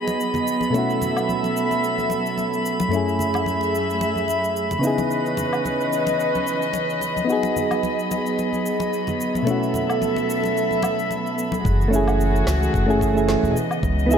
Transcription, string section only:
0, 0, Header, 1, 2, 480
1, 0, Start_track
1, 0, Tempo, 545455
1, 653, Time_signature, 4, 2, 24, 8
1, 12478, End_track
2, 0, Start_track
2, 0, Title_t, "String section"
2, 0, Program_c, 0, 48
2, 0, Note_on_c, 0, 54, 72
2, 0, Note_on_c, 0, 59, 63
2, 0, Note_on_c, 0, 68, 62
2, 0, Note_on_c, 0, 75, 69
2, 617, Note_off_c, 0, 75, 0
2, 633, Note_off_c, 0, 68, 0
2, 651, Note_on_c, 0, 69, 61
2, 651, Note_on_c, 0, 76, 79
2, 2539, Note_off_c, 0, 59, 0
2, 2553, Note_off_c, 0, 69, 0
2, 2553, Note_off_c, 0, 76, 0
2, 2574, Note_on_c, 0, 76, 76
2, 2575, Note_on_c, 0, 68, 59
2, 2577, Note_on_c, 0, 57, 65
2, 4217, Note_off_c, 0, 54, 0
2, 4237, Note_off_c, 0, 68, 0
2, 4237, Note_off_c, 0, 76, 0
2, 4238, Note_off_c, 0, 57, 0
2, 4252, Note_on_c, 0, 61, 64
2, 4254, Note_on_c, 0, 52, 68
2, 4254, Note_on_c, 0, 71, 66
2, 4254, Note_on_c, 0, 75, 78
2, 6391, Note_off_c, 0, 61, 0
2, 6392, Note_off_c, 0, 52, 0
2, 6392, Note_off_c, 0, 71, 0
2, 6410, Note_on_c, 0, 54, 69
2, 6410, Note_on_c, 0, 68, 61
2, 6411, Note_on_c, 0, 59, 67
2, 8298, Note_off_c, 0, 75, 0
2, 8312, Note_off_c, 0, 68, 0
2, 8331, Note_on_c, 0, 69, 65
2, 8331, Note_on_c, 0, 76, 77
2, 10216, Note_off_c, 0, 54, 0
2, 10217, Note_off_c, 0, 59, 0
2, 10233, Note_off_c, 0, 69, 0
2, 10233, Note_off_c, 0, 76, 0
2, 10251, Note_on_c, 0, 52, 79
2, 10251, Note_on_c, 0, 66, 90
2, 10252, Note_on_c, 0, 57, 74
2, 10252, Note_on_c, 0, 68, 67
2, 11915, Note_off_c, 0, 57, 0
2, 11915, Note_off_c, 0, 66, 0
2, 11916, Note_off_c, 0, 68, 0
2, 11927, Note_on_c, 0, 59, 78
2, 11929, Note_on_c, 0, 49, 82
2, 11929, Note_on_c, 0, 75, 83
2, 12478, Note_off_c, 0, 49, 0
2, 12478, Note_off_c, 0, 52, 0
2, 12478, Note_off_c, 0, 59, 0
2, 12478, Note_off_c, 0, 75, 0
2, 12478, End_track
0, 0, End_of_file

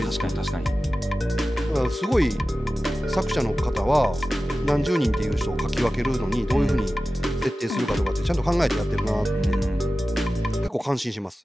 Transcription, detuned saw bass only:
0, 0, Header, 1, 2, 480
1, 0, Start_track
1, 0, Tempo, 365854
1, 862, Time_signature, 4, 2, 24, 8
1, 14012, End_track
2, 0, Start_track
2, 0, Title_t, "Detuned saw bass"
2, 0, Program_c, 0, 39
2, 0, Note_on_c, 0, 31, 87
2, 848, Note_off_c, 0, 31, 0
2, 864, Note_on_c, 0, 31, 102
2, 1568, Note_off_c, 0, 31, 0
2, 1581, Note_on_c, 0, 34, 94
2, 2047, Note_off_c, 0, 34, 0
2, 2062, Note_on_c, 0, 33, 92
2, 2527, Note_off_c, 0, 33, 0
2, 2785, Note_on_c, 0, 26, 103
2, 3729, Note_off_c, 0, 26, 0
2, 3741, Note_on_c, 0, 26, 87
2, 4687, Note_off_c, 0, 26, 0
2, 4703, Note_on_c, 0, 26, 104
2, 5408, Note_off_c, 0, 26, 0
2, 5419, Note_on_c, 0, 29, 99
2, 5886, Note_off_c, 0, 29, 0
2, 5902, Note_on_c, 0, 28, 90
2, 6368, Note_off_c, 0, 28, 0
2, 6621, Note_on_c, 0, 26, 101
2, 7567, Note_off_c, 0, 26, 0
2, 7582, Note_on_c, 0, 26, 87
2, 8527, Note_off_c, 0, 26, 0
2, 8538, Note_on_c, 0, 26, 99
2, 9245, Note_off_c, 0, 26, 0
2, 9261, Note_on_c, 0, 29, 91
2, 9727, Note_off_c, 0, 29, 0
2, 10343, Note_on_c, 0, 26, 96
2, 10452, Note_off_c, 0, 26, 0
2, 10460, Note_on_c, 0, 31, 101
2, 11406, Note_off_c, 0, 31, 0
2, 11419, Note_on_c, 0, 31, 83
2, 12366, Note_off_c, 0, 31, 0
2, 12380, Note_on_c, 0, 31, 103
2, 13087, Note_off_c, 0, 31, 0
2, 13097, Note_on_c, 0, 34, 95
2, 13565, Note_off_c, 0, 34, 0
2, 13582, Note_on_c, 0, 33, 93
2, 14012, Note_off_c, 0, 33, 0
2, 14012, End_track
0, 0, End_of_file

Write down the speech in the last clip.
確かにうん確かに。だからすごい作者の方は何十人っていう人を書き分けるのにどういうふうに設定するかとかってちゃんと考えてやってるなって、うん。結構感心します。